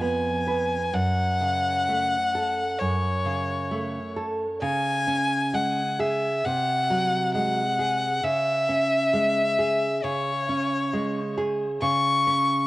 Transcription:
Already playing: nylon-string guitar F2 F3
0.01 nylon-string guitar B3, violin G#5
0.47 nylon-string guitar B4
0.94 nylon-string guitar F#2, violin F#5
1.41 nylon-string guitar C#3
1.89 nylon-string guitar A3
2.35 nylon-string guitar A4
2.79 nylon-string guitar F#2, violin C#5
3.25 nylon-string guitar C#3
3.71 nylon-string guitar A3
4.16 nylon-string guitar A4
4.62 nylon-string guitar C#3, violin G#5
5.07 nylon-string guitar C#4
5.54 nylon-string guitar G#3, violin F#5
5.99 nylon-string guitar G#4, violin E5
6.46 nylon-string guitar C3, violin F#5
6.90 nylon-string guitar F#3
7.34 nylon-string guitar G#3, violin F#5
7.79 nylon-string guitar G#4
8.23 nylon-string guitar C#3, violin E5
8.69 nylon-string guitar C#4
9.13 nylon-string guitar G#3
9.59 nylon-string guitar G#4
10.04 nylon-string guitar C#3, violin C#5
10.49 nylon-string guitar C#4
10.93 nylon-string guitar G#3
11.38 nylon-string guitar G#4
11.82 nylon-string guitar C#3, violin C#6
12.27 nylon-string guitar C#4

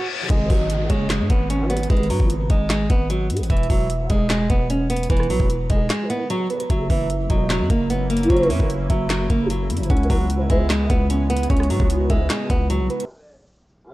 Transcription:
Already playing: reverse cymbal
0.30 808-style bass G#1, nylon-string guitar G#3, soft synth lead D#5, kick, closed hi-hat, downlifter
0.50 808-style bass G#1, nylon-string guitar F#3, kick, open hi-hat
0.70 closed hi-hat
0.90 808-style bass F#1, nylon-string guitar G#3, soft synth lead C#5, kick, closed hi-hat
1.10 nylon-string guitar G#3, snare, clap, closed hi-hat
1.20 808-style bass G#2
1.30 808-style bass G#1, nylon-string guitar B3, kick, closed hi-hat
1.50 nylon-string guitar C#4, closed hi-hat
1.70 nylon-string guitar B3, closed hi-hat
1.77 closed hi-hat
1.83 closed hi-hat
1.90 808-style bass G#1, nylon-string guitar G#3, soft synth lead B4, kick, closed hi-hat
1.97 closed hi-hat
2.03 closed hi-hat
2.10 808-style bass G#2, nylon-string guitar F#3, open hi-hat
2.20 808-style bass G#1, kick
2.30 closed hi-hat
2.50 808-style bass G#1, nylon-string guitar G#3, soft synth lead D#5, kick, closed hi-hat
2.70 nylon-string guitar G#3, snare, clap, closed hi-hat
2.90 808-style bass G#1, nylon-string guitar B3, kick, closed hi-hat
3.10 nylon-string guitar F#3, closed hi-hat
3.30 808-style bass G#2, closed hi-hat
3.37 808-style bass G#1, closed hi-hat
3.43 closed hi-hat
3.50 808-style bass E1, nylon-string guitar E3, soft synth lead E5, kick, closed hi-hat
3.57 closed hi-hat
3.63 closed hi-hat
3.70 808-style bass E1, nylon-string guitar F#3, kick, open hi-hat
3.90 closed hi-hat
4.10 808-style bass E1, nylon-string guitar G#3, soft synth lead D#5, kick, closed hi-hat
4.30 nylon-string guitar G#3, snare, clap, closed hi-hat
4.50 808-style bass E1, nylon-string guitar B3, kick, closed hi-hat
4.70 nylon-string guitar C#4, closed hi-hat
4.90 nylon-string guitar B3, closed hi-hat
4.97 closed hi-hat
5.03 closed hi-hat
5.10 808-style bass E1, nylon-string guitar E3, soft synth lead B4, kick, closed hi-hat
5.17 cross-stick, closed hi-hat
5.23 closed hi-hat
5.30 808-style bass B1, nylon-string guitar F#3, open hi-hat
5.40 808-style bass E1, kick
5.50 closed hi-hat
5.70 808-style bass E1, nylon-string guitar G#3, soft synth lead D#5, kick, closed hi-hat
5.90 nylon-string guitar G#3, snare, clap, closed hi-hat
6.10 nylon-string guitar B3, closed hi-hat
6.30 nylon-string guitar F#3, closed hi-hat
6.50 soft synth lead B4, closed hi-hat
6.60 closed hi-hat
6.70 808-style bass F#1, analog synth pad C#3 F#3 A#3 E4, nylon-string guitar F#3, soft synth lead E5, kick, closed hi-hat
6.90 808-style bass F#1, nylon-string guitar E3, kick, open hi-hat
7.10 closed hi-hat
7.30 808-style bass E1, nylon-string guitar F#3, soft synth lead D#5, kick, closed hi-hat
7.50 nylon-string guitar F#3, snare, clap, closed hi-hat
7.60 808-style bass F#2
7.70 808-style bass F#1, nylon-string guitar A#3, kick, closed hi-hat
7.90 nylon-string guitar B3, closed hi-hat
8.10 nylon-string guitar A#3, closed hi-hat
8.17 closed hi-hat
8.23 closed hi-hat
8.30 808-style bass F#1, nylon-string guitar F#3, soft synth lead C#5, kick, closed hi-hat
8.37 closed hi-hat
8.43 closed hi-hat
8.50 808-style bass F#2, nylon-string guitar E3, open hi-hat
8.60 808-style bass F#1, kick
8.70 closed hi-hat
8.90 808-style bass F#1, nylon-string guitar F#3, soft synth lead E5, kick, closed hi-hat
9.10 nylon-string guitar F#3, snare, clap, closed hi-hat
9.30 808-style bass F#1, nylon-string guitar A#3, kick, closed hi-hat
9.50 nylon-string guitar F#3, closed hi-hat
9.70 808-style bass F#2, closed hi-hat
9.77 808-style bass F#1, closed hi-hat
9.83 closed hi-hat
9.90 808-style bass C#2, analog synth pad G#3 B3, nylon-string guitar C#4, soft synth lead F#5, kick, closed hi-hat
9.97 closed hi-hat
10.03 closed hi-hat
10.10 808-style bass C#2, nylon-string guitar F#3, kick, open hi-hat
10.30 closed hi-hat
10.50 808-style bass C#2, nylon-string guitar G#3, soft synth lead E5, kick, closed hi-hat
10.70 nylon-string guitar G#3, snare, clap, closed hi-hat
10.90 808-style bass C#2, nylon-string guitar B3, kick, closed hi-hat
11.10 nylon-string guitar C#4, closed hi-hat
11.30 nylon-string guitar B3, closed hi-hat
11.37 closed hi-hat
11.43 closed hi-hat
11.50 808-style bass C#2, nylon-string guitar C#4, soft synth lead C#5, kick, closed hi-hat
11.57 cross-stick, closed hi-hat
11.63 closed hi-hat
11.70 808-style bass G#2, nylon-string guitar F#3, open hi-hat
11.80 808-style bass C#2, kick
11.90 closed hi-hat
12.10 808-style bass C#2, nylon-string guitar G#3, soft synth lead E5, kick, closed hi-hat
12.30 nylon-string guitar G#3, snare, clap, closed hi-hat
12.50 808-style bass C#2, nylon-string guitar B3, kick, closed hi-hat
12.70 nylon-string guitar F#3, closed hi-hat
12.80 808-style bass B1
12.90 soft synth lead B4, closed hi-hat
13.00 closed hi-hat

